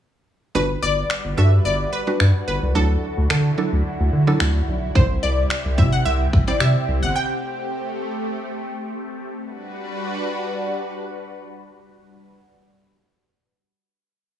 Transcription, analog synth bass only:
0.55 G1
0.83 G1
1.25 G1
1.38 G2
1.65 G1
2.20 G2
2.48 G1
2.62 C2
2.75 D2
3.17 D2
3.30 D3
3.72 D2
4.00 D2
4.13 D3
4.40 D2
4.68 B1
4.95 C2
5.23 C2
5.65 C2
5.78 C3
6.05 C2
6.61 C3
6.88 C2
7.03 G1

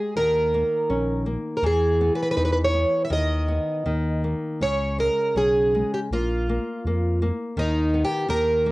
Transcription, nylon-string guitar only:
Already playing: G#3
0.17 D#3
0.54 A#3
0.90 C#4
1.26 A#3
1.63 E3
2.01 B3
2.36 D#4
2.73 B3
3.10 D#3
3.48 B3
3.86 D#3
4.24 A#3
4.61 C#3
4.99 G#3
5.36 C#4
5.75 G#3
6.13 A#3
6.49 A#3
6.87 A#3
7.22 A#3
7.57 D#3
7.94 B3
8.28 D#3
8.66 A#3

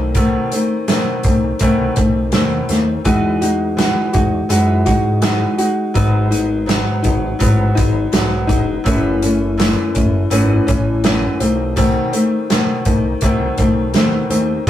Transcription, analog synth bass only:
Already playing: B1
1.24 B1
1.61 C2
1.97 B1
2.33 D#2
2.70 D#2
3.06 E2
4.14 E2
4.50 F#2
4.87 G#2
5.95 G#1
7.05 G#1
7.41 A1
7.78 G#1
8.13 B1
8.49 E1
8.86 F#1
9.96 F#1
10.31 G#1
10.69 A1
11.40 B1
12.86 B1
13.22 C2
13.58 B1
13.94 D#2
14.30 D#2

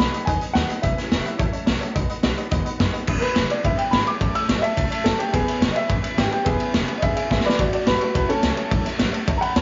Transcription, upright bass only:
0.00 B1
0.27 D#2
0.55 D#2
0.83 E1
0.98 muted upright bass stroke
1.12 E1
1.25 muted upright bass stroke
1.39 A1
1.53 muted upright bass stroke
1.68 A#1
1.81 muted upright bass stroke
1.95 B1
2.24 B1
2.52 D#2
2.67 muted upright bass stroke
2.80 F#2
3.08 E1
3.36 E1
3.65 G#1
3.92 G#1
4.21 A1
4.48 A1
4.63 muted upright bass stroke
4.77 C#2
4.91 muted upright bass stroke
5.05 F#1
5.34 E1
5.46 muted upright bass stroke
5.61 E1
5.90 G#1
6.17 G#1
6.32 muted upright bass stroke
6.46 E1
6.74 E1
6.88 muted upright bass stroke
7.03 G#1
7.17 muted upright bass stroke
7.31 G#1
7.59 A1
7.73 muted upright bass stroke
7.87 A1
8.00 muted upright bass stroke
8.15 C#2
8.43 C#2
8.71 A1
8.86 muted upright bass stroke
9.00 A1
9.14 muted upright bass stroke
9.28 C#2
9.56 D#2

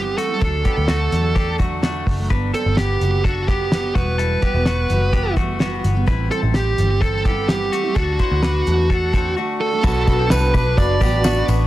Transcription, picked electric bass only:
Already playing: G1
0.42 D2
0.77 D2
1.12 E2
2.07 F#1
2.31 G1
2.66 G1
3.01 F#1
3.95 E1
4.54 E1
4.90 F#1
5.84 G1
6.08 A1
6.43 A1
6.78 G1
7.96 D2
8.31 D2
8.67 E2
9.84 B1
10.08 B1
10.31 C2
10.54 B1
10.78 F#1
11.01 A1
11.48 A1

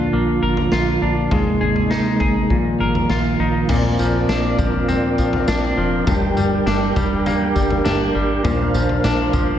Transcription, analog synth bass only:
0.13 A#1
0.43 G#1
0.72 A#1
1.02 A#1
1.32 G#1
1.62 G#1
2.21 G#1
2.50 A#1
2.80 G#1
3.10 A#1
3.39 A#1
3.69 A#1
3.99 A#1
4.29 A#1
4.58 G#1
5.18 A#1
5.48 A#1
5.77 F1
6.07 G1
6.37 G1
6.66 G1
6.96 F1
7.56 G1
7.86 G1
8.15 G#1
8.45 A#1
8.74 A#1
9.04 A#1
9.34 G#1

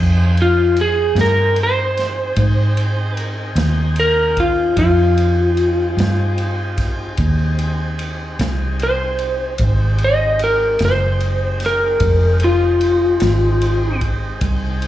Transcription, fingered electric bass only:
Already playing: F2
1.15 G2
2.37 G#2
3.56 D#2
4.77 F2
5.97 G2
7.18 D#2
8.39 C2
9.59 G#1
10.80 F#1
12.01 F1
13.22 G#1
14.41 C2

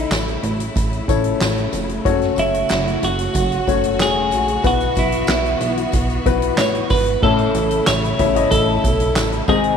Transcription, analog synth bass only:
0.11 A1
0.43 A1
0.76 A1
1.08 A1
1.41 A1
1.73 F1
2.05 F#1
2.37 F#1
2.70 F#1
3.02 F#1
3.35 F#1
3.67 F#1
4.00 E1
4.32 A#1
4.64 B1
4.97 B1
5.29 B1
5.60 B1
5.93 B1
6.26 B1
6.57 A1
6.90 G#1
7.22 A1
7.54 A1
7.88 A1
8.20 A1
8.51 A1
8.84 B1
9.15 A1
9.48 G#1

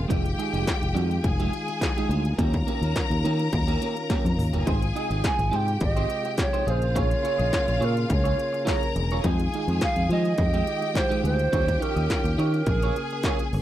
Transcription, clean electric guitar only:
0.08 G#3 D#4 G4
0.24 muted clean electric guitar stroke
0.38 G#3 D#4 G#4
0.53 G#3 D#4 G#4
0.67 muted clean electric guitar stroke
0.82 muted clean electric guitar stroke
0.94 G#3 D#4 G4
1.10 muted clean electric guitar stroke
1.24 muted clean electric guitar stroke
1.40 G#3 D#4 G4
1.54 muted clean electric guitar stroke
1.68 muted clean electric guitar stroke
1.82 muted clean electric guitar stroke
1.97 G#3 D#4 G4
2.10 G#3 D#4 G#4
2.25 muted clean electric guitar stroke
2.39 A#3 C#4 G4
2.54 muted clean electric guitar stroke
2.67 A#3 C#4 G4
2.82 A#3 C#4 A#4
2.97 muted clean electric guitar stroke
3.11 muted clean electric guitar stroke
3.25 A#3 C#4 G4
3.40 muted clean electric guitar stroke
3.53 muted clean electric guitar stroke
3.68 A#3 C#4 G4
3.82 A#3 C#4 G4
3.96 muted clean electric guitar stroke
4.10 A#3 C#4 G4
4.26 muted clean electric guitar stroke
4.39 muted clean electric guitar stroke
4.53 A#3 C#4 G4
4.66 D#4 G4 C5
4.82 muted clean electric guitar stroke
4.96 D#4 G4 D#5
5.10 D#4 G4 D#5
5.24 muted clean electric guitar stroke
5.40 muted clean electric guitar stroke
5.51 D#4 G4 C5
5.67 muted clean electric guitar stroke
5.81 muted clean electric guitar stroke
5.97 D#4 G4 C5
6.09 muted clean electric guitar stroke
6.25 muted clean electric guitar stroke
6.39 muted clean electric guitar stroke
6.53 D#4 G4 C5
6.66 F4 G#4 D#5
6.82 muted clean electric guitar stroke
6.95 F4 G#4 C#5
7.10 muted clean electric guitar stroke
7.24 F4 G#4 C#5
7.38 F4 G#4 D#5
7.52 muted clean electric guitar stroke
7.67 muted clean electric guitar stroke
7.80 F4 G#4 C#5
7.96 muted clean electric guitar stroke
8.08 muted clean electric guitar stroke
8.24 F4 G#4 C#5
8.37 muted clean electric guitar stroke
8.53 muted clean electric guitar stroke
8.65 F4 G#4 C#5
8.82 muted clean electric guitar stroke
8.95 muted clean electric guitar stroke
9.12 F4 G#4 C#5
9.26 G#3 D#4 G4
9.41 muted clean electric guitar stroke
9.54 G#3 D#4 G#4
9.70 G#3 D#4 G#4
9.82 muted clean electric guitar stroke
9.99 muted clean electric guitar stroke
10.12 G#3 D#4 G4
10.26 muted clean electric guitar stroke
10.38 muted clean electric guitar stroke
10.54 G#3 D#4 G4
10.66 muted clean electric guitar stroke
10.81 muted clean electric guitar stroke
10.94 muted clean electric guitar stroke
11.09 G#3 D#4 G4
11.22 G#3 D#4 G#4
11.38 muted clean electric guitar stroke
11.52 D#4 G4 C#5
11.67 muted clean electric guitar stroke
11.80 D#4 G4 C#5
11.95 D#4 G4 D#5
12.10 muted clean electric guitar stroke
12.25 muted clean electric guitar stroke
12.38 D#4 G4 C#5
12.54 muted clean electric guitar stroke
12.68 muted clean electric guitar stroke
12.83 F4 G#4 C#5
12.97 muted clean electric guitar stroke
13.13 muted clean electric guitar stroke
13.26 F4 G#4 C#5
13.40 muted clean electric guitar stroke
13.54 muted clean electric guitar stroke

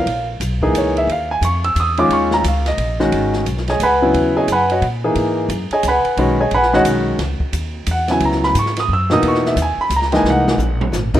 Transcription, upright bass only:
0.06 A#1
0.40 B1
0.73 C#2
1.07 D#2
1.41 F2
1.75 E2
2.09 D#2
2.44 C#2
2.78 A#1
3.12 G#1
3.46 B1
3.80 C#2
4.14 D#2
4.48 F#2
4.82 A#2
5.16 G#2
5.49 F#2
5.71 muted upright bass stroke
5.83 C#2
6.05 muted upright bass stroke
6.17 B1
6.52 A#1
6.85 B1
7.19 C#2
7.40 muted upright bass stroke
7.53 D#2
7.87 E2
8.21 C#2
8.55 G#2
8.89 F#2
9.23 E2
9.56 D#2
9.78 muted upright bass stroke
9.90 C#2
10.24 C2
10.58 A#1
10.92 G#1

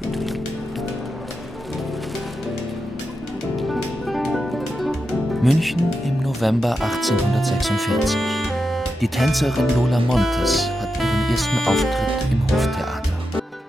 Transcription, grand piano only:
0.03 D2 A2 C3 F3 G4 E5
0.75 B2 G3 D4 A4 F5
1.68 D2 A2
1.72 F3 C4
1.77 G4 E5
2.43 A2 B3 E4 F4 D5
3.42 D2 A2 C3 F3 G4 E5
4.24 B2 G3 D4 A4 F5
5.10 D2 A2 C3 F3 G4 E5
5.80 B2 G3 D4 A4 F5
7.07 G3 C4 F4 B4
7.89 A3 D4 G4 C5
9.57 B3 E4 A4 D5
10.41 G3 C4 F4 B4
11.66 A3 D4 G4 A4
12.50 A3 D4 G4 C5
13.34 A3 D4 G4 A4

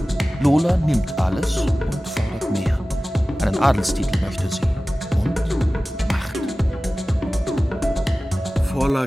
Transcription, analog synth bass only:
0.09 F#1
0.45 F#2
0.69 F#1
0.94 F#1
1.43 A1
1.81 E1
2.66 F#1
2.90 F#1
3.40 A1
3.89 E1
4.03 F#1
4.38 F#2
4.63 F#1
4.87 F#1
5.36 A1
5.75 E1
5.99 A1
6.59 F#1
6.84 F#1
7.33 A1
7.82 E1
7.96 F#1
8.31 F#2
8.56 F#1
8.81 F#1

